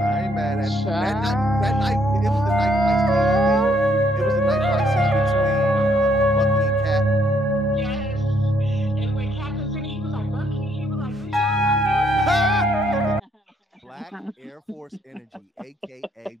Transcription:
0.00 10.47 C#2 medium
0.00 10.47 G#2 medium
0.00 1.75 C5 medium
0.00 0.47 F5 medium
2.49 3.09 F5 medium
3.08 4.19 C#5 medium
4.20 4.40 C5 medium
4.39 4.53 C#5 medium
4.51 4.65 D#5 medium
4.64 4.75 F5 medium
4.74 4.81 D#5 medium
4.79 4.85 G#5 medium
4.84 4.99 G5 medium
4.97 5.14 F5 medium
5.12 7.85 C#5 medium
10.48 13.20 C#2 medium
10.48 13.20 G#2 medium
11.33 13.20 A#4 soft
11.33 11.87 G#5 medium
11.86 12.31 G5 medium
12.30 12.46 F5 medium
12.44 12.63 G#5 medium
12.61 12.75 F5 medium
12.74 12.84 D#5 medium
12.83 12.94 F5 medium
12.93 13.02 C#5 medium
13.01 13.06 F5 medium
13.05 13.19 D#5 medium

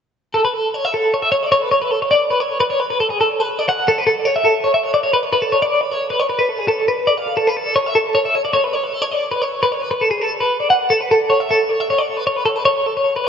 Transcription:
0.34 0.44 A4 medium
0.45 0.54 B4 medium
0.54 0.74 A4 medium
0.74 0.85 C#5 medium
0.85 0.94 E5 medium
0.94 1.13 A4 medium
1.14 1.22 C#5 medium
1.22 1.31 E5 medium
1.32 1.43 C#5 medium
1.43 1.51 D5 medium
1.52 1.62 C#5 medium
1.62 1.71 B4 medium
1.72 1.81 C#5 medium
1.82 1.91 B4 medium
1.91 2.01 A4 medium
2.02 2.11 C#5 medium
2.11 2.30 D5 medium
2.30 2.40 B4 medium
2.40 2.60 C#5 medium
2.60 2.70 B4 medium
2.70 2.80 C#5 medium
2.80 2.89 B4 medium
2.90 2.99 B4 medium
3.00 3.09 A4 medium
3.10 3.19 G#4 medium
3.21 3.40 A4 medium
3.40 3.59 B4 medium
3.59 3.68 D5 medium
3.69 3.88 F#5 medium
3.88 3.98 A4 medium
3.98 4.06 B4 medium
4.07 4.25 A4 medium
4.25 4.35 C#5 medium
4.36 4.45 E5 medium
4.45 4.65 A4 medium
4.64 4.74 C#5 medium
4.74 4.84 E5 medium
4.84 4.94 C#5 medium
4.94 5.03 D5 medium
5.03 5.13 C#5 medium
5.13 5.23 B4 medium
5.23 5.32 C#5 medium
5.33 5.43 B4 medium
5.42 5.52 A4 medium
5.52 5.62 C#5 medium
5.62 5.81 D5 medium
5.81 5.92 B4 medium
5.92 6.10 C#5 medium
6.10 6.20 B4 medium
6.20 6.29 C#5 medium
6.30 6.38 B4 medium
6.39 6.49 B4 medium
6.49 6.59 A4 medium
6.59 6.68 G#4 medium
6.68 6.88 A4 medium
6.88 7.09 B4 medium
7.07 7.18 D5 medium
7.18 7.38 F5 medium
7.37 7.47 A4 medium
7.47 7.57 B4 medium
7.57 7.77 A4 medium
7.76 7.86 C#5 medium
7.86 7.97 E5 medium
7.95 8.16 A4 medium
8.15 8.25 C#5 medium
8.25 8.35 E5 medium
8.35 8.44 C#5 medium
8.45 8.53 D5 medium
8.53 8.64 C#5 medium
8.64 8.73 B4 medium
8.73 8.84 C#5 medium
8.84 8.93 B4 medium
8.93 9.02 A4 medium
9.02 9.12 C#5 medium
9.12 9.31 D5 medium
9.32 9.42 B4 medium
9.42 9.62 C#5 medium
9.63 9.72 B4 medium
9.72 9.82 C#5 medium
9.82 9.90 B4 medium
9.91 10.02 B4 medium
10.01 10.10 A4 medium
10.11 10.21 G#4 medium
10.21 10.42 A4 medium
10.40 10.60 B4 medium
10.60 10.70 D5 medium
10.70 10.91 F#5 medium
10.90 11.01 A4 medium
11.01 11.11 B4 medium
11.11 11.31 A4 medium
11.30 11.40 C#5 medium
11.40 11.50 E5 medium
11.51 11.70 A4 medium
11.69 11.80 C#5 medium
11.80 11.90 E5 medium
11.90 11.99 C#5 medium
11.99 12.07 D5 medium
12.07 12.17 C#5 medium
12.17 12.26 B4 medium
12.27 12.36 C#5 medium
12.36 12.45 B4 medium
12.46 12.56 A4 medium
12.56 12.65 B4 medium
12.65 12.86 C#5 medium
12.86 12.97 A4 medium
12.97 13.16 C#5 medium
13.16 13.27 B4 medium

